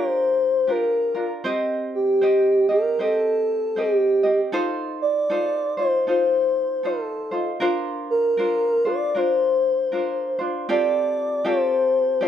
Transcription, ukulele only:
0.00 0.67 D4 soft
0.00 0.68 F4 medium
0.00 0.67 G4 soft
0.00 0.68 A#4 medium
0.67 1.15 D4 medium
0.67 1.14 F4 medium
0.67 1.15 G4 soft
0.67 1.13 A#4 medium
1.15 1.44 D4 soft
1.15 1.45 F4 soft
1.15 1.44 A#4 soft
1.44 2.22 C4 medium
1.44 2.21 G4 medium
1.44 2.21 C5 medium
1.44 2.23 D#5 medium
2.21 2.69 C4 medium
2.21 2.69 G4 medium
2.21 2.69 C5 medium
2.21 2.68 D#5 medium
2.69 2.98 C4 soft
2.69 2.99 G4 soft
2.69 2.99 D#5 medium
2.99 3.77 C4 medium
2.99 3.76 G4 medium
2.99 3.76 C5 medium
2.99 3.78 D#5 medium
3.76 4.24 C4 soft
3.76 4.23 G4 soft
3.76 4.23 C5 soft
3.76 4.22 D#5 soft
4.23 4.53 C4 soft
4.23 4.52 G4 soft
4.23 4.53 D#5 medium
4.52 5.29 D#4 medium
4.52 5.31 F4 medium
4.52 5.29 A4 medium
4.52 5.31 C5 loud
5.30 5.77 D#4 medium
5.30 5.77 F4 medium
5.30 5.77 A4 medium
5.30 5.76 C5 medium
5.77 6.07 D#4 soft
5.77 6.07 F4 soft
5.77 6.07 C5 soft
6.07 6.83 D#4 medium
6.07 6.84 F4 medium
6.07 6.82 A4 soft
6.07 6.85 C5 medium
6.83 7.31 D#4 medium
6.83 7.31 F4 soft
6.83 7.31 A4 soft
6.83 7.30 C5 medium
7.31 7.60 D#4 soft
7.31 7.60 F4 soft
7.31 7.61 C5 soft
7.60 8.37 D4 medium
7.60 8.39 F4 medium
7.60 8.36 A#4 medium
7.60 8.39 C5 medium
8.37 8.85 D4 medium
8.37 8.85 F4 medium
8.37 8.84 A#4 medium
8.37 8.84 C5 medium
8.85 9.14 D4 soft
8.85 9.15 F4 soft
8.85 9.14 C5 soft
9.15 9.91 D4 medium
9.15 9.92 F4 medium
9.15 9.91 A#4 soft
9.15 9.93 C5 medium
9.92 10.39 D4 soft
9.92 10.39 F4 medium
9.92 10.38 A#4 soft
9.92 10.37 C5 soft
10.39 10.69 D4 soft
10.39 10.69 F4 soft
10.39 10.68 C5 medium
10.69 11.45 C4 medium
10.69 11.45 F4 medium
10.69 11.43 G4 medium
10.69 11.45 A4 medium
11.45 12.21 C4 medium
11.45 12.22 F4 medium
11.45 12.20 G4 medium
11.45 12.21 A4 medium
12.21 12.28 C4 medium
12.21 12.28 F4 medium
12.21 12.28 G4 medium
12.21 12.28 A4 medium

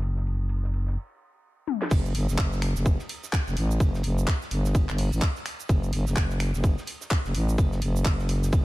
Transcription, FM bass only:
0.00 0.97 F#1 medium
1.91 2.13 F#1 loud
2.15 2.27 G1 medium
2.29 2.37 F#1 loud
2.38 2.74 F#1 loud
2.76 2.98 F#1 loud
3.47 3.55 F#1 loud
3.57 3.79 A1 loud
3.80 4.02 F#1 loud
4.04 4.26 F#1 loud
4.51 4.87 G1 loud
4.89 5.10 G1 loud
5.13 5.20 A1 loud
5.69 5.91 F#1 loud
5.93 6.05 G1 loud
6.07 6.15 F#1 loud
6.16 6.52 F#1 loud
6.54 6.76 F#1 medium
7.25 7.33 F#1 medium
7.34 7.57 A1 medium
7.58 7.80 F#1 loud
7.82 8.04 F#1 loud
8.05 8.51 F#1 loud
8.53 8.64 F#1 medium

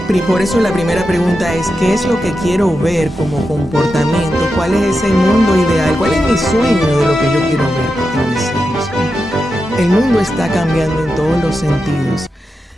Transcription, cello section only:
0.00 0.11 B3 medium
0.12 0.30 C4 medium
0.31 0.50 B3 loud
0.50 0.69 C4 medium
0.69 0.88 G3 medium
0.89 0.97 A3 medium
1.17 1.21 G3 medium
1.26 1.34 A3 loud
1.46 2.77 B3 loud
3.75 3.93 A#3 loud
3.94 4.13 A#3 loud
4.14 4.21 G3 loud
4.32 4.51 C4 loud
4.51 4.70 A#3 loud
4.70 6.02 C4 loud
6.04 6.23 E4 loud
6.24 6.43 E4 loud
6.43 6.62 C4 loud
6.62 6.82 E4 loud
6.81 7.01 D4 loud
7.01 7.57 E4 loud
7.58 7.96 C4 loud
7.96 8.16 B3 loud
8.16 8.35 A3 loud
8.35 8.53 B3 loud
8.54 8.73 B3 loud
8.74 8.94 G3 loud
8.93 9.12 B3 loud
9.12 9.32 A3 loud
9.32 9.51 B3 loud
9.51 9.71 A3 loud
9.71 9.90 B3 loud
9.90 10.10 A3 loud
10.10 10.29 G3 medium
10.29 10.49 B3 loud
10.48 10.68 A3 loud
10.68 10.88 G3 loud
10.88 11.07 B3 medium
11.08 11.27 A3 medium
11.27 11.66 G3 medium
11.67 11.87 G3 medium
11.87 12.27 F#3 medium

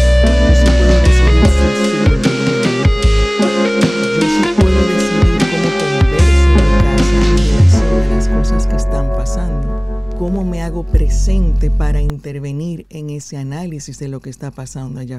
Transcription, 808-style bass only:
0.00 0.44 B1 medium
0.48 1.02 B1 medium
1.06 1.41 B1 loud
1.45 1.64 C#2 medium
3.03 3.22 G#1 medium
4.61 4.80 C#2 medium
6.19 6.58 C#2 medium
6.59 7.55 G#1 medium
7.59 7.75 F2 medium
7.77 10.89 F#1 medium
10.93 12.10 F#1 medium

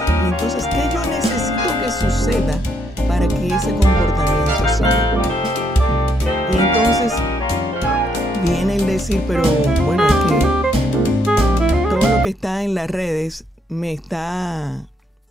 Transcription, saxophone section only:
0.00 0.27 C#4 medium
0.00 0.27 G4 medium
0.00 0.27 A#4 medium
0.00 0.27 D#5 medium
0.30 0.59 A#3 medium
0.30 0.59 F4 medium
0.30 0.59 G4 medium
0.30 0.59 C#5 medium
0.63 0.93 C#4 medium
0.63 0.94 G4 medium
0.63 0.93 A#4 medium
0.63 0.94 F5 medium
0.95 1.06 C#4 medium
0.95 1.06 G4 medium
0.95 1.06 A#4 medium
0.95 1.06 D#5 medium
1.07 1.26 A#3 medium
1.07 1.26 F4 medium
1.07 1.26 G4 medium
1.07 1.26 C#5 medium
1.27 2.51 D4 medium
1.27 2.51 G#4 medium
1.27 2.51 C5 medium
1.27 2.51 F5 medium
3.84 4.13 C4 medium
3.84 4.13 G4 medium
3.84 4.14 A4 medium
3.84 4.13 D5 medium
4.17 4.46 C4 medium
4.17 4.46 G4 medium
4.17 4.47 A4 medium
4.17 4.46 D5 medium
4.51 4.61 A#3 medium
4.51 4.61 D#4 medium
4.51 4.61 G4 medium
4.51 4.61 D5 medium
4.63 4.71 D#4 medium
4.63 4.72 A4 medium
4.63 4.72 C5 medium
4.63 4.72 F5 medium
4.83 5.12 D#4 medium
4.83 5.12 A4 medium
4.83 5.12 C5 medium
4.83 5.12 F5 loud
5.16 5.27 A#3 medium
5.16 5.26 D#4 medium
5.16 5.27 G4 medium
5.16 5.27 D5 medium
5.28 5.75 A3 medium
5.28 5.75 D#4 medium
5.28 5.75 G4 medium
5.28 5.75 C5 medium
5.80 6.11 C4 medium
5.80 6.11 G4 medium
5.80 6.11 A4 medium
5.80 6.11 D5 medium
6.26 6.54 A3 medium
6.26 6.54 D#4 medium
6.26 6.54 G4 medium
6.26 6.54 C5 loud
6.57 7.04 C#4 medium
6.57 7.04 G4 medium
6.57 7.04 A#4 medium
6.57 7.04 F5 medium
7.10 7.38 C#4 medium
7.10 7.38 G4 medium
7.10 7.38 A#4 medium
7.10 7.38 D#5 medium
7.40 7.69 A#3 medium
7.40 7.69 F4 medium
7.40 7.69 G4 medium
7.40 7.70 C#5 medium
7.72 7.83 G#3 medium
7.72 7.83 C#4 medium
7.72 7.83 F4 medium
7.72 7.83 C5 medium
7.85 8.77 G#3 medium
7.85 8.77 D4 medium
7.85 8.77 F4 medium
7.85 8.77 A#4 medium

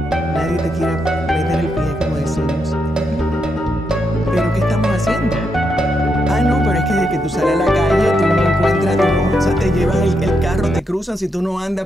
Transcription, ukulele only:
0.00 0.10 F#4 medium
0.00 0.11 A4 medium
0.00 0.11 D5 medium
0.33 0.41 E4 medium
0.33 0.42 G4 medium
0.33 0.42 B4 medium
0.46 0.68 E4 medium
0.46 0.68 G4 soft
0.46 0.69 B4 medium
0.79 1.10 E4 medium
0.79 1.10 G4 medium
0.79 1.11 B4 medium
1.28 1.36 E4 medium
1.28 1.37 G4 medium
1.28 1.37 B4 medium
1.41 1.55 E4 medium
1.41 1.55 G4 medium
1.41 1.56 B4 medium
1.64 2.00 E4 medium
1.64 2.00 G4 medium
1.64 2.01 B4 medium
2.23 2.31 D#4 medium
2.23 2.32 G4 medium
2.23 2.32 A#4 medium
2.36 2.58 D#4 medium
2.36 2.58 G4 medium
2.36 2.59 A#4 medium
2.72 3.00 D#4 medium
2.72 3.01 G4 medium
2.72 3.01 A#4 medium
3.19 3.27 D#4 medium
3.19 3.27 G4 medium
3.19 3.27 A#4 medium
3.32 3.45 D#4 medium
3.32 3.45 G4 medium
3.32 3.46 A#4 medium
3.56 3.90 D#4 medium
3.56 3.91 G4 medium
3.56 3.91 A#4 medium
4.14 4.21 C#4 medium
4.14 4.21 E4 medium
4.14 4.22 A4 medium
4.26 4.47 C#4 medium
4.26 4.48 E4 medium
4.26 4.48 A4 medium
4.60 4.89 C#4 medium
4.60 4.90 E4 medium
4.60 4.90 A4 medium
5.08 5.16 C#4 medium
5.08 5.16 E4 medium
5.08 5.16 A4 medium
5.20 5.34 C#4 medium
5.20 5.35 E4 medium
5.20 5.35 A4 medium
5.43 5.78 C#4 medium
5.43 5.79 E4 medium
5.43 5.79 A4 medium
6.03 6.10 D4 medium
6.03 6.11 F#4 medium
6.03 6.11 A4 medium
6.16 6.37 D4 medium
6.16 6.37 F#4 medium
6.16 6.38 A4 medium
6.50 6.79 D4 medium
6.50 6.79 F#4 medium
6.50 6.79 A4 medium
6.96 7.04 D4 medium
6.96 7.05 F#4 medium
6.96 7.05 A4 medium
7.09 7.23 D4 medium
7.09 7.23 F#4 medium
7.09 7.24 A4 medium
7.33 7.68 D4 medium
7.33 7.68 F#4 medium
7.33 7.68 A4 medium
7.91 7.99 D4 medium
7.91 7.99 G4 medium
7.91 7.99 B4 medium
8.04 8.25 D4 medium
8.04 8.25 G4 medium
8.04 8.26 B4 medium
8.39 8.67 D4 medium
8.39 8.68 G4 medium
8.39 8.68 B4 medium
8.86 8.94 D4 medium
8.86 8.94 G4 medium
8.86 8.94 B4 medium
8.98 9.26 D4 medium
8.98 9.27 G4 medium
8.98 9.27 B4 medium
9.45 9.57 D4 medium
9.45 9.57 G4 medium
9.45 9.57 B4 medium
9.79 9.87 E4 medium
9.79 9.88 G4 medium
9.79 9.88 B4 medium
9.93 10.14 E4 medium
9.93 10.14 G4 medium
9.93 10.15 B4 medium
10.27 10.55 E4 medium
10.27 10.56 G4 medium
10.27 10.56 B4 loud
10.74 10.79 E4 medium
10.74 10.79 G4 medium
10.74 10.79 B4 loud

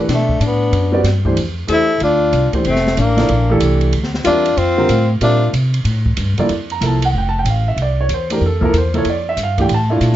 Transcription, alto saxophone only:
0.10 0.39 D4 medium
0.42 1.02 D4 medium
1.69 1.99 A4 medium
2.03 2.51 F4 medium
2.67 2.96 C4 medium
2.98 3.58 D4 medium
4.25 4.56 F4 medium
4.56 5.09 F4 medium
5.22 5.51 F4 medium

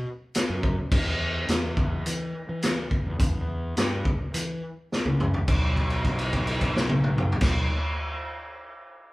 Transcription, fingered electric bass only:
0.49 0.76 F#2 loud
0.91 1.45 E2 loud
1.49 2.02 E2 loud
2.06 2.33 E3 loud
2.49 2.75 E3 loud
3.06 3.19 E2 medium
3.20 3.73 E2 medium
3.77 4.03 G2 loud
4.34 4.60 E3 medium
5.05 5.32 C#2 medium
5.48 7.31 B1 medium
7.41 7.65 B1 loud

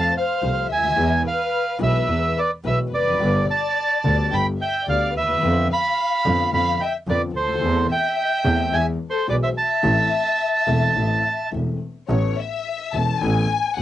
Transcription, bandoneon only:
0.00 0.14 A5 medium
0.17 0.67 F5 medium
0.72 1.22 G#5 medium
1.27 1.78 F5 medium
1.83 2.39 E5 medium
2.39 2.51 D5 medium
2.67 2.79 E5 medium
2.94 3.45 D5 medium
3.50 4.36 A5 medium
4.34 4.46 B5 medium
4.62 4.86 G5 medium
4.89 5.14 F5 medium
5.17 5.68 E5 medium
5.73 6.50 B5 medium
6.54 6.81 B5 medium
6.81 6.93 G5 medium
7.10 7.22 D5 medium
7.37 7.87 C5 medium
7.92 8.76 G5 medium
8.74 8.86 G#5 medium
9.10 9.27 C5 medium
9.30 9.36 D5 medium
9.43 9.49 E5 medium
9.58 11.50 A5 medium

